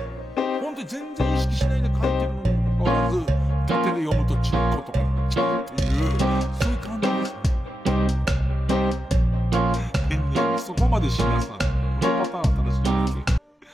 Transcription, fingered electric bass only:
0, 0, Header, 1, 2, 480
1, 0, Start_track
1, 0, Tempo, 833218
1, 1410, Time_signature, 4, 2, 24, 8
1, 7706, End_track
2, 0, Start_track
2, 0, Title_t, "Fingered electric bass"
2, 0, Program_c, 0, 33
2, 0, Note_on_c, 0, 34, 100
2, 186, Note_off_c, 0, 34, 0
2, 690, Note_on_c, 0, 36, 81
2, 905, Note_off_c, 0, 36, 0
2, 930, Note_on_c, 0, 36, 99
2, 1361, Note_off_c, 0, 36, 0
2, 1412, Note_on_c, 0, 34, 108
2, 1841, Note_off_c, 0, 34, 0
2, 1892, Note_on_c, 0, 37, 86
2, 2106, Note_off_c, 0, 37, 0
2, 2372, Note_on_c, 0, 34, 97
2, 2586, Note_off_c, 0, 34, 0
2, 2610, Note_on_c, 0, 34, 91
2, 2722, Note_off_c, 0, 34, 0
2, 2852, Note_on_c, 0, 36, 83
2, 3066, Note_off_c, 0, 36, 0
2, 3333, Note_on_c, 0, 36, 117
2, 3813, Note_off_c, 0, 36, 0
2, 3813, Note_on_c, 0, 34, 97
2, 4027, Note_off_c, 0, 34, 0
2, 4535, Note_on_c, 0, 36, 97
2, 4748, Note_off_c, 0, 36, 0
2, 4770, Note_on_c, 0, 36, 78
2, 5200, Note_off_c, 0, 36, 0
2, 5250, Note_on_c, 0, 34, 104
2, 5680, Note_off_c, 0, 34, 0
2, 5732, Note_on_c, 0, 37, 85
2, 5946, Note_off_c, 0, 37, 0
2, 6208, Note_on_c, 0, 34, 96
2, 6423, Note_off_c, 0, 34, 0
2, 6451, Note_on_c, 0, 34, 87
2, 6561, Note_off_c, 0, 34, 0
2, 6688, Note_on_c, 0, 36, 82
2, 6904, Note_off_c, 0, 36, 0
2, 7171, Note_on_c, 0, 36, 112
2, 7600, Note_off_c, 0, 36, 0
2, 7649, Note_on_c, 0, 34, 90
2, 7706, Note_off_c, 0, 34, 0
2, 7706, End_track
0, 0, End_of_file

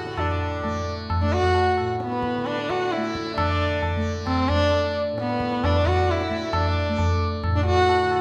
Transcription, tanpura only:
0, 0, Header, 1, 2, 480
1, 0, Start_track
1, 0, Tempo, 452830
1, 202, Time_signature, 7, 2, 24, 8
1, 8694, End_track
2, 0, Start_track
2, 0, Title_t, "Tanpura"
2, 0, Program_c, 0, 104
2, 0, Note_on_c, 0, 45, 59
2, 0, Note_on_c, 0, 57, 55
2, 44, Note_on_c, 0, 50, 62
2, 670, Note_off_c, 0, 57, 0
2, 670, Note_on_c, 0, 57, 60
2, 1293, Note_off_c, 0, 57, 0
2, 1293, Note_on_c, 0, 57, 58
2, 1896, Note_off_c, 0, 45, 0
2, 1900, Note_on_c, 0, 45, 58
2, 2512, Note_off_c, 0, 50, 0
2, 2517, Note_on_c, 0, 50, 65
2, 3143, Note_off_c, 0, 57, 0
2, 3143, Note_on_c, 0, 57, 56
2, 3567, Note_off_c, 0, 50, 0
2, 3567, Note_on_c, 0, 50, 66
2, 4200, Note_off_c, 0, 57, 0
2, 4200, Note_on_c, 0, 57, 61
2, 4810, Note_off_c, 0, 57, 0
2, 4810, Note_on_c, 0, 57, 59
2, 5431, Note_off_c, 0, 45, 0
2, 5436, Note_on_c, 0, 45, 58
2, 6038, Note_off_c, 0, 50, 0
2, 6038, Note_on_c, 0, 50, 65
2, 6665, Note_off_c, 0, 57, 0
2, 6670, Note_on_c, 0, 57, 56
2, 7301, Note_off_c, 0, 57, 0
2, 7301, Note_on_c, 0, 57, 59
2, 7907, Note_off_c, 0, 45, 0
2, 7911, Note_on_c, 0, 45, 66
2, 8510, Note_off_c, 0, 50, 0
2, 8514, Note_on_c, 0, 50, 54
2, 8694, Note_off_c, 0, 45, 0
2, 8694, Note_off_c, 0, 50, 0
2, 8694, Note_off_c, 0, 57, 0
2, 8694, End_track
0, 0, End_of_file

